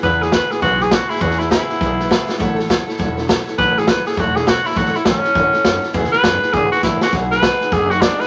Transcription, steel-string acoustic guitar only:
X:1
M:4/4
L:1/8
Q:"Swing" 1/4=203
K:E
V:1 name="Steel-string acoustic guitar"
[C,E,B,EGB] [B,EGB] [B,EGB] [B,EGB] [C,E,B,EGB] [B,EGB] [B,EGB] [B,EGB] | [C,E,B,EGB] [B,EGB] [B,EGB] [B,EGB] [C,E,B,EGB] [B,EGB] [B,EGB] [B,EGB] | [F,A,EAc] [EAc] [F,EAc] [EAc] [F,A,EAc] [EAc] [F,EAc] [EAc] | [F,A,EAc] [EAc] [F,EAc] [EAc] [F,A,EAc] [EAc] [F,EAc] [EAc] |
[F,A,EAc] [EAc] [F,EAc] [EAc] [F,A,EAc] [EAc] [F,EAc] [EAc] | [C,E,B,EGB] [B,EGB] [B,EGB] [B,EGB] [C,E,B,EGB] [B,EGB] [B,EGB] [B,EGB] | [B,DFG] [DFG] [B,DFG] [DFG] [B,DFG] [DFG] [B,DFG] [DFG] |]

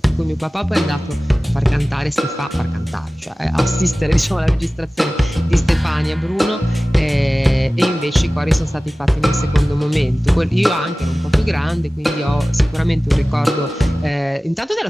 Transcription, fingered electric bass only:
X:1
M:4/4
L:1/16
Q:"Swing 16ths" 1/4=85
K:Bbmix
V:1 name="Fingered electric bass" clef=bass
E,,2 z F,,3 D,,2 B,,,4 z2 _F,,2 | E,,2 z E,, _C,,2 A,,,2 B,,,4 z2 _F,,2 | E,,4 z B,,,2 z B,,,2 C,, B,, z2 _F,,2 | E,,4 =B,,, ^F,,,2 z _B,,,2 =F,, B,, z2 _F,,2 |
E,,4 z B,,,2 z B,,,2 C,, B,, z2 _F,,2 |]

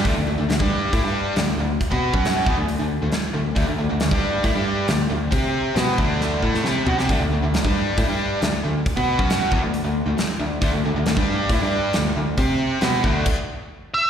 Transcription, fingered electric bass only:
X:1
M:4/4
L:1/16
Q:1/4=136
K:Dmix
V:1 name="Fingered electric bass" clef=bass
D,, D,, D,, D,, D,, G,,3 A,, G,,3 D,,2 D,,2 | z B,,2 F,,3 E,, D,,2 D,,2 D,, z2 D,,2 | D,, D,, D,, D,, D,, G,,3 A,, G,,3 D,,2 D,,2 | C,4 B,,2 D,,4 A,,2 C,2 B,, C, |
D,, D,, D,, D,, D,, G,,3 A,, G,,3 D,,2 D,,2 | z B,,2 F,,3 E,, D,,2 D,,2 D,, z2 D,,2 | D,, D,, D,, D,, D,, G,,3 A,, G,,3 D,,2 D,,2 | C,4 B,,2 D,,2 z8 |]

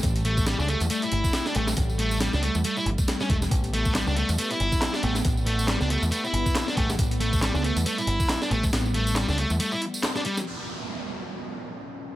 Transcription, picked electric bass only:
X:1
M:4/4
L:1/16
Q:"Swing 16ths" 1/4=138
K:C
V:1 name="Picked electric bass" clef=bass
A,,,4- A,,, ^C,, z E,, z2 G,,, z3 A,,, z | A,,,4- A,,, ^C,, z E,, z2 G,,, z3 E,,, z | A,,,4- A,,, ^C,, z E,, z2 G,,, z3 A,,, z | A,,,4- A,,, ^C,, z E,, z2 G,,, z3 A,,, z |
A,,,4- A,,, ^C,, z E,, z2 G,,, z3 A,,, z | A,,,4- A,,, ^C,, z E,, z8 | z16 |]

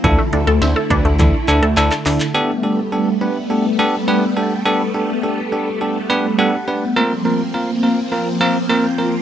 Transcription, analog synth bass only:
X:1
M:4/4
L:1/16
Q:1/4=104
K:G
V:1 name="Analog synth bass" clef=bass
D,, z D,, D,, D,, z D,, D,, D,, z D,, D,, D,, z D,, z | z16 | z16 | z16 |]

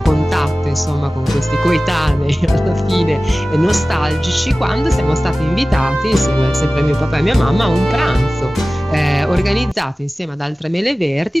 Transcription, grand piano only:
X:1
M:6/8
L:1/8
Q:3/8=49
K:F
V:1 name="Grand piano"
[A,C_EFA]6 | [A,FG=Be]6 | [A,CFAc]3 [CDEGB]3 | [B,CDFA]6 |]
V:2 name="Grand piano" clef=bass
z6 | G,,3 z3 | C,3 C,3 | B,,3 z3 |]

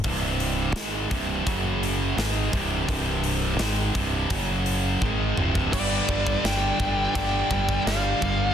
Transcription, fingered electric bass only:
X:1
M:4/4
L:1/8
Q:1/4=84
K:Gphr
V:1 name="Fingered electric bass" clef=bass
C,,,2 A,,, C,,, ^F,,,2 A,,, C,,, | C,,,2 A,,, C,,, ^F,,,2 A,,, C,,, | G,,, G,,, G,,, G,,, G,,, G,,, G,,, G,,, |]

